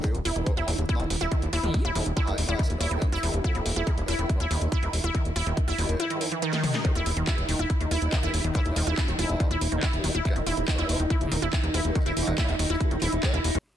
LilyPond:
<<
  \new Staff \with { instrumentName = "Ambient pad" } { \time 4/4 \tempo 4 = 141 r1 | r1 | r1 | r1 |
ees'1~ | ees'1~ | ees'1~ | ees'1 | }
  \new Staff \with { instrumentName = "Synth arpeggio sound" } { \clef bass \time 4/4 ees16 r16 fes'16 ees16 r16 fes'16 ees16 r16 fes'16 ees16 r16 fes'16 ees16 r16 fes'16 ees16 | r16 fes'16 ees16 r16 fes'16 ees16 r16 fes'16 ees16 r16 fes'16 ees16 r16 fes'16 ees16 r16 | fes'16 ees16 r16 fes'16 ees16 r16 fes'16 ees16 r16 fes'16 ees16 r16 fes'16 ees16 r16 fes'16 | ees16 r16 fes'16 ees16 r16 fes'16 ees16 r16 fes'16 ees16 r16 fes16 ees16 ees16 ees16 ees'16 |
ees16 fes'16 r16 ees16 fes'16 r16 ees16 fes'16 r16 ees16 fes'16 r16 ees16 fes'16 r16 ees16 | fes'16 r16 ees16 fes'16 r16 ees16 fes'16 r16 ees16 fes'16 r16 ees16 fes'16 r16 ees16 fes'16 | r16 ees16 fes'16 r16 ees16 fes'16 r16 ees16 fes'16 r16 ees16 fes'16 r16 ees16 fes'16 r16 | ees16 fes'16 r16 ees16 fes'16 r16 ees16 fes'16 r16 ees16 fes'16 r16 ees16 fes'16 r16 ees16 | }
  \new Staff \with { instrumentName = "Analog synth bass" } { \clef bass \time 4/4 r16 ees,,16 ees,,16 ees,,16 r16 ees,,16 ees,,16 ees,,16 r16 ees,,16 ees,,16 ees,,16 r16 ees,,16 ees,,16 ees,,16 | r16 ees,,16 ees,,16 ees,,16 r16 ees,,16 ees,,16 ees,,16 r16 ees,,16 ees,,16 ees,,16 r16 ees,,16 ees,,16 ees,,16 | r16 ees,,16 ees,,16 ees,,16 r16 ees,,16 ees,,16 ees,,16 r16 ees,,16 ees,,16 ees,,16 r16 ees,,16 ees,,16 ees,,16 | r16 ees,,16 ees,,16 ees,,16 r16 ees,,16 ees,,16 ees,,16 r2 |
r16 ees,,16 ees,,16 ees,,16 r16 ees,,16 ees,,16 ees,,16 r16 ees,,16 ees,,16 ees,,16 r16 ees,,16 ees,,16 ees,,16 | r16 ees,,16 ees,,16 ees,,16 r16 ees,,16 ees,,16 ees,,16 r16 ees,,16 ees,,16 ees,,16 r16 ees,,16 ees,,16 ees,,16 | r16 ees,,16 ees,,16 ees,,16 r16 ees,,16 ees,,16 ees,,16 r16 ees,,16 ees,,16 ees,,16 r16 ees,,16 ees,,16 ees,,16 | r16 ees,,16 ees,,16 ees,,16 r16 ees,,16 ees,,16 ees,,16 r16 ees,,16 ees,,16 ees,,16 r16 ees,,16 ees,,16 ees,,16 | }
  \new DrumStaff \with { instrumentName = "Drums" } \drummode { \time 4/4 <hh bd>16 hh16 hho16 hh16 <hh bd>16 hh16 hho16 hh16 <hh bd>16 hh16 hho8 <hh bd>16 hh16 hho16 hh16 | <hh bd>16 hh16 hho16 hh16 <hh bd>16 hh16 hho16 hh16 <hh bd>16 hh16 hho16 hh16 <hh bd>16 hh16 hho16 hh16 | <hh bd>16 hh16 hho16 hh16 <hh bd>16 hh16 hho16 hh16 <hh bd>16 hh16 hho16 hh16 <hh bd>16 hh16 hho16 hh16 | <hh bd>16 hh16 hho16 hh16 <hh bd>16 hho16 hho16 hh16 hh16 hh16 hho16 hh16 hh16 <hh sn>16 <hho toml>16 <hh sn>16 |
<hh bd>16 hh16 hho16 hh16 <hc hh bd>16 hh16 hho16 hh16 <hh bd>16 hh16 hho16 hh16 <hc hh bd>16 hh16 hho16 hh16 | <hh bd>16 hh16 hho16 hh16 <hc hh bd>16 hh16 hho16 hh16 <hh bd>16 hh16 hho16 hh16 <hc hh bd>16 hh16 hho16 hh16 | <hh bd>16 hh16 hho16 hh16 <hc hh bd>16 hh16 hho16 hh16 <hh bd>16 hh16 hho16 hh16 <hc hh bd>16 hh16 hho16 hh16 | <hh bd>16 hh16 hho16 hh16 <hc hh bd>16 hh16 hho16 hh16 <hh bd>16 hh16 hho16 hh16 <hc hh bd>16 hh16 hho16 hh16 | }
>>